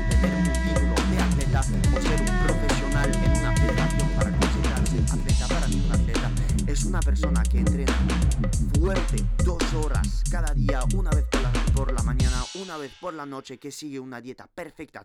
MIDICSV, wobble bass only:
0, 0, Header, 1, 2, 480
1, 0, Start_track
1, 0, Key_signature, 1, "minor"
1, 0, Tempo, 431655
1, 125, Time_signature, 4, 2, 24, 8
1, 16300, End_track
2, 0, Start_track
2, 0, Title_t, "Wobble bass"
2, 0, Program_c, 0, 39
2, 125, Note_on_c, 0, 35, 99
2, 1548, Note_off_c, 0, 35, 0
2, 1565, Note_on_c, 0, 28, 99
2, 2028, Note_off_c, 0, 28, 0
2, 2044, Note_on_c, 0, 28, 100
2, 2988, Note_off_c, 0, 28, 0
2, 3004, Note_on_c, 0, 28, 100
2, 3948, Note_off_c, 0, 28, 0
2, 3964, Note_on_c, 0, 30, 98
2, 4668, Note_off_c, 0, 30, 0
2, 4684, Note_on_c, 0, 35, 97
2, 5388, Note_off_c, 0, 35, 0
2, 5403, Note_on_c, 0, 31, 99
2, 5867, Note_off_c, 0, 31, 0
2, 5885, Note_on_c, 0, 28, 99
2, 6828, Note_off_c, 0, 28, 0
2, 6845, Note_on_c, 0, 28, 97
2, 7788, Note_off_c, 0, 28, 0
2, 7805, Note_on_c, 0, 35, 98
2, 9228, Note_off_c, 0, 35, 0
2, 9244, Note_on_c, 0, 28, 98
2, 9708, Note_off_c, 0, 28, 0
2, 9725, Note_on_c, 0, 28, 95
2, 10668, Note_off_c, 0, 28, 0
2, 10685, Note_on_c, 0, 28, 99
2, 11628, Note_off_c, 0, 28, 0
2, 11645, Note_on_c, 0, 28, 96
2, 12348, Note_off_c, 0, 28, 0
2, 12604, Note_on_c, 0, 28, 101
2, 13308, Note_off_c, 0, 28, 0
2, 13324, Note_on_c, 0, 31, 93
2, 13548, Note_off_c, 0, 31, 0
2, 13565, Note_on_c, 0, 28, 94
2, 13788, Note_off_c, 0, 28, 0
2, 16300, End_track
0, 0, End_of_file